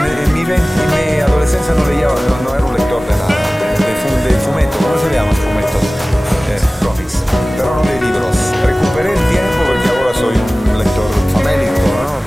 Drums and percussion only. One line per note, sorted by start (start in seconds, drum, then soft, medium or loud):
0.08 closed hi-hat medium
0.27 kick medium
0.27 snare loud
0.27 closed hi-hat loud
0.57 kick medium
0.57 closed hi-hat medium
0.77 snare medium
0.77 closed hi-hat medium
1.09 snare soft
1.09 closed hi-hat medium
1.27 kick loud
1.27 snare medium
1.27 closed hi-hat medium
1.58 closed hi-hat medium
1.78 snare loud
1.78 closed hi-hat medium
2.09 closed hi-hat medium
2.29 kick medium
2.29 snare loud
2.29 closed hi-hat medium
2.59 kick medium
2.59 closed hi-hat medium
2.78 snare loud
2.78 closed hi-hat medium
3.10 kick medium
3.10 closed hi-hat medium
3.29 snare loud
3.29 closed hi-hat medium
3.60 closed hi-hat medium
3.79 snare loud
3.79 closed hi-hat medium
4.11 closed hi-hat medium
4.30 kick medium
4.30 snare loud
4.30 closed hi-hat medium
4.61 kick medium
4.61 closed hi-hat medium
4.80 snare loud
4.80 closed hi-hat medium
5.13 closed hi-hat medium
5.32 kick loud
5.32 snare loud
5.32 closed hi-hat medium
5.62 closed hi-hat medium
5.82 snare loud
5.82 closed hi-hat medium
6.13 kick medium
6.13 closed hi-hat medium
6.32 kick medium
6.32 snare loud
6.32 closed hi-hat medium
6.63 kick medium
6.63 closed hi-hat medium
6.82 snare loud
6.82 closed hi-hat medium
7.14 snare soft
7.14 closed hi-hat medium
7.33 kick medium
7.33 snare loud
7.33 closed hi-hat medium
7.64 closed hi-hat medium
7.83 snare loud
7.83 closed hi-hat medium
8.14 closed hi-hat medium
8.34 kick medium
8.34 snare loud
8.34 closed hi-hat medium
8.64 kick medium
8.64 closed hi-hat medium
8.83 snare loud
8.83 closed hi-hat medium
9.16 closed hi-hat medium
9.34 kick medium
9.34 snare loud
9.34 closed hi-hat medium
9.65 closed hi-hat medium
9.85 snare loud
9.85 closed hi-hat medium
10.16 closed hi-hat medium
10.35 kick medium
10.35 snare loud
10.35 closed hi-hat medium
10.66 kick medium
10.66 closed hi-hat medium
10.86 snare loud
10.86 closed hi-hat medium
11.17 kick loud
11.17 closed hi-hat medium
11.36 snare medium
11.36 closed hi-hat medium
11.66 closed hi-hat medium
11.86 snare loud
11.86 closed hi-hat medium